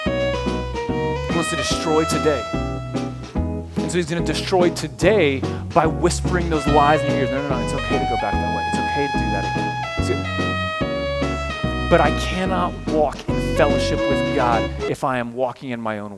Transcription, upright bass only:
X:1
M:4/4
L:1/8
Q:"Swing" 1/4=145
K:B
V:1 name="Upright bass" clef=bass
B,,,4 C,,2 D,,2 | E,,4 B,,,4 | E,,4 B,,,4 | F,,4 C,,4 |
B,,,4 F,,,4 | E,,4 B,,,4 | F,,4 C,,4 | B,,,4 F,,,4 |
F,,,4 C,,4 |]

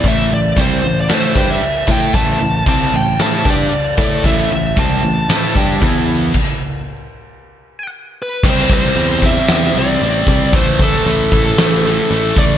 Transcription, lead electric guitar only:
X:1
M:4/4
L:1/16
Q:1/4=114
K:Am
V:1 name="Lead electric guitar"
e2 d2 c3 d c3 e3 g2 | a4 a2 g2 a2 d4 d2 | e2 e2 a12- | a12 z2 B2 |
c2 c4 e2 e2 d6 | c2 A12 d2 |]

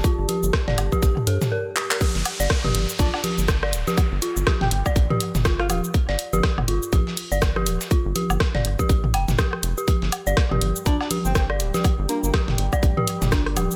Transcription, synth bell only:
X:1
M:4/4
L:1/16
Q:"Swing 16ths" 1/4=122
K:Gm
V:1 name="Synth bell"
F z G z2 d z G z2 A z B z G B | G z2 d z G z2 F z G z2 d z G | z2 F z G z2 d z G z2 F z G z | z d z G z2 F z G z2 d z G z2 |
F z G z2 d z G z2 g z G z2 G | G z2 d z G z2 D z G z2 d z G | z2 D z G z2 d z G z2 D z G z |]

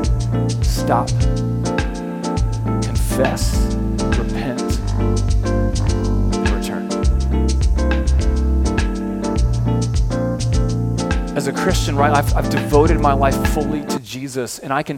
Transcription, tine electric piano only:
X:1
M:4/4
L:1/16
Q:"Swing 16ths" 1/4=103
K:Aphr
V:1 name="Tine electric piano"
z2 [F,B,CDA] z2 [F,B,CDc]2 z [F,B,CDA]3 [F,B,CDA]4 [F,B,CDA] | z2 [G,A,CEA] z2 [G,A,CEd]2 z [G,A,CEA]3 [G,A,CEA]3 z [G,B,DFA] | z2 [G,B,DFA] z2 [G,B,DFc]2 z [G,B,DFA]3 [G,B,DFA]4 [G,B,DFA] | z2 [G,B,DEA] z2 [G,B,DEc]2 z [G,B,DEA]3 [G,B,DEA]4 [G,B,DEA] |
z2 [F,B,CDA] z2 [F,B,CDc]2 z [F,B,CDA]3 [F,B,CDA]4 [F,B,CDA] | z2 [G,A,CEA] z2 [G,A,CEd]2 z [G,A,CEA]3 [G,A,CEA]3 z [G,B,DFA] |]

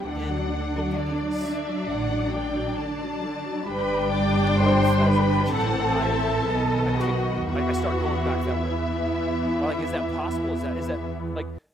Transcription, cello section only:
X:1
M:4/4
L:1/8
Q:1/4=64
K:Em
V:1 name="Cello section"
D8 | B d c B A3 F | F2 E4- E z |]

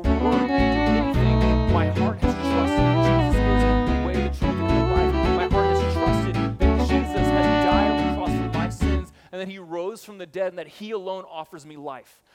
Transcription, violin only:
X:1
M:4/4
L:1/8
Q:"Swing" 1/4=219
K:D
V:1 name="Violin"
C D2 F2 F2 E | ^D6 z2 | D E2 G2 G2 F | ^D6 z2 |
E A2 A2 G A A | B2 z G2 z3 | C D F F4- F- | F6 z2 |
z8 |]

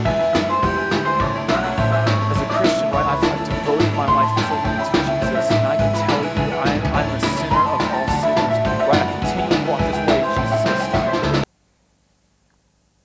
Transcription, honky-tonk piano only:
X:1
M:4/4
L:1/8
Q:1/4=210
K:A
V:1 name="Honky-tonk piano"
[Beg] [Beg] [Beg] [Beg] [Bef] [Beg] [Beg] [Beg] | [cea] [cea] [cea] [cea] [cea] [ceg] [cea] [cea] | [cea] [cea] [cea] [cea] [cea] [cea] [cea] [cea] | [cea] [cea] [cea] [cea] [cef] [cea] [cea] [cea] |
[cea] [ceb] [cea] [cea] [cea] [cea] [cea] [cea] | [Beg] [Beb] [Beg] [Beg] [Beg] [Bef] [Beg] [Beg] | [cea] [cea] [ceb] [cea] [ceg] [ceb] [cea] [cea] | [dfa] [dfb] [dfa] [dfa] [dfa] [dfa] [dfb] [dfa] |
[Beg] [Beg] [Beg] [Beg] [Beg] [Beg] [Beg] [Beg] | [cea] [cef] [cea] [ceg] [cef] [cea] [cea] [cea] |]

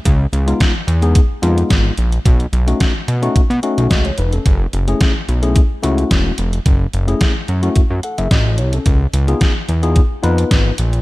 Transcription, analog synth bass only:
X:1
M:4/4
L:1/16
Q:1/4=109
K:F#dor
V:1 name="Analog synth bass" clef=bass
C,,2 C,,2 z2 E,,3 z ^E,,2 G,,,2 ^A,,,2 | B,,,2 B,,,2 z2 B,,2 B,, B,, z B,,, C,,2 ^E,,,2 | F,,,2 F,,,2 z2 B,,,3 z C,,2 E,,,2 ^E,,,2 | F,,,2 F,,,2 z2 F,,2 F,, F,, z F,,, A,,,2 ^B,,,2 |
C,,2 C,,2 z2 E,,3 z ^E,,2 G,,,2 ^A,,,2 |]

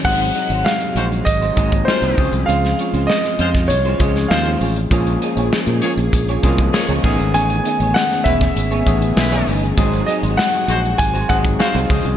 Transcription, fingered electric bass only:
X:1
M:4/4
L:1/16
Q:1/4=99
K:Abmix
V:1 name="Fingered electric bass" clef=bass
A,,,2 z A,,, z2 B,,,2 A,,,2 A,,,2 z C,, D,, C,, | D,,2 z D,, z2 F,,2 C,,2 D,,2 E,,2 =A,,,2 | B,,,2 z B,,, z B,, z B,,, B,,,2 C,,2 z D,, =A,,, ^G,,, | =A,,,2 z A,,, z2 =E,,,2 ^G,,,2 A,,,2 =B,,,2 =G,,,2 |
A,,,2 z A,,, z2 B,,,2 A,,,2 A,,,2 z C,, D,, C,, |]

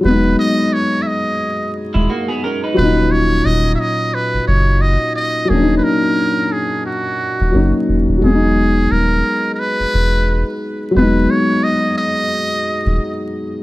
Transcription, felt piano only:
X:1
M:4/4
L:1/8
Q:"Swing 16ths" 1/4=88
K:Elyd
V:1 name="Felt piano"
[F,G,B,D]8 | [A,,F,CD]8 | [F,A,C=D^D]6 [F,A,CD]2 | [F,G,B,CD]8 |
[F,G,B,D]8 |]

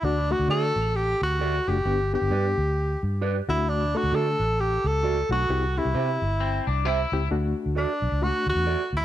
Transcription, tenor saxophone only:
X:1
M:4/4
L:1/8
Q:"Swing" 1/4=132
K:D
V:1 name="Tenor saxophone"
D F A2 G F2 G- | G G4 z2 E | D F A2 G A2 F- | F E4 z3 |
z2 D2 F F2 E |]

